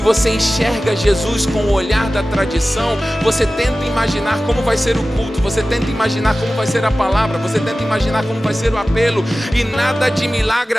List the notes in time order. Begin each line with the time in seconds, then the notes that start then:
Already playing: A2 E3 C4 E4 A4
0.00 A3 C4 E4
0.17 A1 A2 E3 A3 C4 E4 A4, kick, ride
0.38 A3 C4 E4 A4, ride
0.51 snare
0.59 A3 C4 D4 E4 A4, snare, ride
0.81 A2 A3 C4 E4 A4, ride
1.01 A2 E3 A3 C4 E4 A4, kick, ride
1.05 A1 A2
1.23 A3 C4 E4 A4, ride
1.44 A3 C4 E4 A4, snare, ride
1.66 A3 C4 E4 A4, kick, ride
1.70 E3
1.89 A1 A2 E3 A3 C4 E4 A4, kick, ride
2.12 A3 C4 E4 A4, ride
2.33 A3 B3 C4 E4 A4, snare, ride
2.55 G1 G3 D4 G4 A4, kick, crash
2.77 G1 G3 B3 D4 G4 A4
2.99 B3 D4 E4 G4 A4, ride
3.21 B3 D4 G4 A4, snare, ride
3.42 G3 D4 G4 A4, kick, snare, ride
3.63 G1 G3 B3 D4 G4 A4, kick, ride
3.85 D4 G4 A4, ride
3.98 snare
4.06 B3 D4 G4 A4, snare, ride
4.12 D4
4.28 G2 B3 D4 G4 A4, ride
4.51 A1 A2 E3 G3 C4 E4 A4, kick, ride
4.73 G3 C4 E4 A4, ride
4.85 snare
4.94 G3 C4 E4 A4, snare, ride
4.99 B3
5.16 G3 A3 C4 E4 A4, kick, ride
5.36 A1 A2 E3 G3 C4 E4 A4, kick, ride
5.60 G3 C4 E4 G4 A4, ride
5.82 G3 C4 E4 A4, snare, ride
6.04 A2 G3 C4 E4 A4, ride
6.25 A2 E3 A3 C4 E4 A4, kick, crash
6.47 E4 A4, ride
6.51 A3 C4
6.68 A3 C4 E4 A4, snare, ride
6.91 A3 C4 E4 A4, kick, snare, ride
7.10 A2 E3 A3 C4 E4 A4, kick, ride
7.14 E4
7.33 A3 C4 E4 A4, ride
7.55 A3 C4 D4 E4 A4, snare, ride
7.77 A2 A3 C4 E4 A4, ride
7.99 A2 E3 A3 C4 E4 A4, kick, ride
8.21 A3 C4 E4 A4, ride
8.43 A3 C4 E4 A4, snare, ride
8.65 C4 E4 A4, kick, ride
8.70 A3
8.87 A2 E3 A3 C4 E4 A4, kick, ride
9.09 A3 C4 E4 A4, ride
9.30 A3 C4 E4 A4, snare, ride
9.52 G2 D4 G4 A4, kick, ride
9.73 G2 G3 B3 D4 G4 A4, ride
9.96 D4 G4 A4, ride
10.08 snare
10.17 B3 D4 G4 A4, snare, ride
10.39 D4 G4 A4, kick, snare, ride